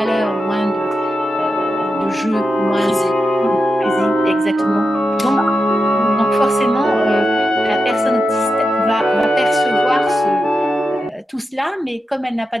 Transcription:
X:1
M:3/4
L:1/16
Q:1/4=81
K:C#m
V:1 name="Flute"
a12 | ^b8 b3 z | e'12 | [K:F#m] a f a f a f a f a f a f |
a f a f a f a f a f a f |]
V:2 name="Oboe"
B G A8- A2 | G6 g2 f e2 z | d2 c8- c2 | [K:F#m] f6 e6 |
f6 g2 a3 z |]
V:3 name="Clarinet"
F8 F2 C2 | D2 E2 F2 E2 D4- | D2 z2 E2 F2 G4 | [K:F#m] F2 E2 F2 A2 c4 |
B2 A2 G2 F2 E2 F2 |]
V:4 name="French horn"
D12 | F8 F3 z | G,12 | [K:F#m] A, C A, C A, C A, C A, C A, C |
F D F D F D F D F D F D |]
V:5 name="Bassoon" clef=bass
C,12 | ^B,,8- B,,2 z2 | C,12 | [K:F#m] A,,4 A,,4 A,,4 |
D,4 D,4 D,4 |]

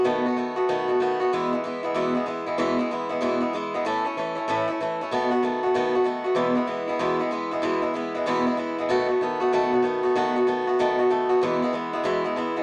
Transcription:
X:1
M:4/4
L:1/8
Q:"Swing" 1/4=190
K:E
V:1 name="Steel-string acoustic guitar"
[B,,D,A,B,F] [A,B,F] [D,A,B,F] [A,B,F] [B,,D,A,B,F] [A,B,F] [D,A,B,F] [A,B,F] | [E,,B,,E,G,B,E] [E,G,B,E] [E,G,B,E] [E,G,B,E] [E,,B,,E,G,B,E] [E,G,B,E] [E,G,B,E] [E,G,B,E] | [E,,B,,E,G,B,E] [E,G,B,E] [E,G,B,E] [E,G,B,E] [E,,B,,E,G,B,E] [E,G,B,E] [E,G,B,E] [E,G,B,E] | [A,,E,A,CE] [A,CE] [E,A,CE] [A,CE] [A,,E,A,CE] [A,CE] [E,A,CE] [A,CE] |
[B,,D,A,B,F] [A,B,F] [D,A,B,F] [A,B,F] [B,,D,A,B,F] [A,B,F] [D,A,B,F] [A,B,F] | [E,,B,,E,G,B,E] [E,G,B,E] [E,G,B,E] [E,G,B,E] [E,,B,,E,G,B,E] [E,G,B,E] [E,G,B,E] [E,G,B,E] | [E,,B,,E,G,B,E] [E,G,B,E] [E,G,B,E] [E,G,B,E] [E,,B,,E,G,B,E] [E,G,B,E] [E,G,B,E] [E,G,B,E] | [B,,D,A,B,F] [A,B,F] [D,A,B,F] [A,B,F] [B,,D,A,B,F] [A,B,F] [D,A,B,F] [A,B,F] |
[B,,D,A,B,F] [A,B,F] [D,A,B,F] [A,B,F] [B,,D,A,B,F] [A,B,F] [D,A,B,F] [A,B,F] | [E,,B,,E,G,B,E] [E,G,B,E] [E,G,B,E] [E,G,B,E] [E,,B,,E,G,B,E] [E,G,B,E] [E,G,B,E] [E,G,B,E] |]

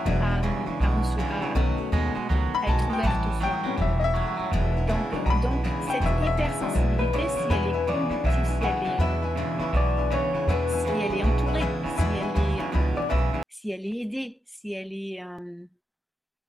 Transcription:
X:1
M:4/4
L:1/8
Q:"Swing" 1/4=161
K:Emix
V:1 name="Upright piano"
e3 z4 z | z4 z b a =g | a2 =g2 e [^de]3- | [^de]3 z [^ab]3 =g |
e [^de]6 z | [Beg] [Beg] [Beg] [Beb] [Beg] [Beg] [Beg] [Beg] | [Beb] [Beg] [Beg] [Beb] [Beg] [Beg] [Beg] [Beg] | [Beg] [Beg] [Bef] [Beg] [Bef] [Bef] [Beg] [Beg] |
[Beg] [Beg] [Beg] [Beg] [Beb] [Beg] [Beb] [Beg] |]
V:2 name="Upright piano" clef=bass
[F,G,D]8 | [^D,A,C]3 z4 z | z3 [=G,B,C] z4 | z3 [F,G,D] z4 |
z3 [F,G,D]4- [F,G,D] | z8 | z8 | z8 |
z8 |]
V:3 name="Clean electric guitar"
z8 | z8 | z8 | z8 |
z4 z B c2 | B2 d2 e2 f2 | e4 d2 c2 | B2 G4 z2 |
z4 z d e2 |]
V:4 name="Steel-string acoustic guitar" clef=bass
[E,,B,,E,G,DE] [E,G,DE] [E,,B,,E,G,DE] [E,G,DE] [E,G,DE] [E,G,DE] [E,,B,,E,G,DE] [E,G,DE] | [B,,^D,A,B,F] [A,B,F] [B,,D,A,B,F] [A,B,F] [D,A,B,F] [A,B,F] [B,,D,A,B,F] [A,B,F] | [A,,E,=G,CE] [G,CE] [A,,E,G,CE] [G,CE] [E,G,CE] [G,CE] [A,,E,G,CE] [G,CE] | [E,,B,,E,G,DE] [E,G,DE] [E,,B,,E,G,DE] [E,G,DE] [E,G,DE] [E,G,DE] [E,,B,,E,G,DE] [E,G,DE] |
[E,,B,,E,G,DE] [E,G,DE] [E,,B,,E,G,DE] [E,G,DE] [E,G,DE] [E,G,DE] [E,,B,,E,G,DE] [E,G,DE] | [E,,B,,E,G,DE] [E,G,DE] [E,,B,,E,G,DE] [E,G,DE] [E,G,DE] [E,G,DE] [E,,B,,E,G,DE] [E,G,DE] | [E,,B,,E,G,DE] [E,G,DE] [E,,B,,E,G,DE] [E,G,DE] [E,G,DE] [E,G,DE] [E,,B,,E,G,DE] [E,G,DE] | [E,,B,,E,G,DE] [E,G,DE] [E,,B,,E,G,DE] [E,G,DE] [E,G,DE] [E,G,DE] [E,,B,,E,G,DE] [E,G,DE] |
[E,,B,,E,G,DE] [E,G,DE] [E,,B,,E,G,DE] [E,G,DE] [E,G,DE] [E,G,DE] [E,,B,,E,G,DE] [E,G,DE] |]
V:5 name="Clean electric guitar" clef=bass
[E,,B,,]2 [E,,C,] [E,,C,] [E,,B,,]2 [E,,C,] [E,,C,] | [B,,F,]2 [B,,G,] [B,,G,] [B,,F,]2 [B,,G,] [B,,G,] | [A,,E,]2 [A,,F,] [A,,F,] [A,,E,]2 [A,,F,] [A,,F,] | [E,,B,,]2 [E,,C,] [E,,C,] [E,,B,,]2 [E,,C,] [E,,C,] |
[E,,B,,]2 [E,,C,] [E,,C,] [E,,B,,]2 [E,,C,] [E,,C,] | [E,,B,,]2 [E,,C,] [E,,C,] [E,,B,,]2 [E,,C,] [E,,C,] | [E,,B,,]2 [E,,C,] [E,,C,] [E,,B,,]2 [E,,C,] [E,,C,] | [E,,B,,]2 [E,,C,] [E,,C,] [E,,B,,]2 [E,,C,] [E,,C,] |
[E,,B,,]2 [E,,C,] [E,,C,] [E,,B,,]2 [E,,C,] [E,,C,] |]
V:6 name="Upright bass" clef=bass
E,,,3 z B,,,3 z | B,,, z ^D,, z C,, z B,,, z | A,,,3 z E,,,3 z | E,,,3 z B,,,3 z |
E,,,3 z B,,,3 z | E,,3 z B,,,3 z | E,,3 z B,,,3 z | E,,3 z B,,,3 z |
E,, z D,, z C,, z B,,, z |]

